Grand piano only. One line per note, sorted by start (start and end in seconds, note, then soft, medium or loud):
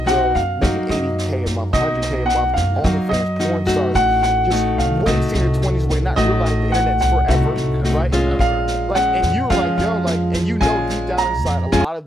0.07 0.35 F#5 loud
0.35 0.86 F5 medium
0.90 1.42 D#5 medium
1.73 2.30 D#5 medium
2.26 2.53 F#5 medium
2.54 3.12 F5 medium
3.09 3.62 D#5 medium
3.95 4.21 F#5 loud
4.23 4.80 F#5 medium
4.78 5.07 F5 medium
5.06 5.58 D#5 medium
6.16 6.74 D#5 loud
6.72 6.99 F#5 medium
7.01 7.80 F#5 medium
8.40 8.97 F5 loud
8.95 9.52 F#5 loud
9.50 9.76 F5 loud
9.78 10.29 F5 medium
10.61 11.18 G#5 loud
11.18 11.74 A#5 medium
11.73 11.85 G#5 loud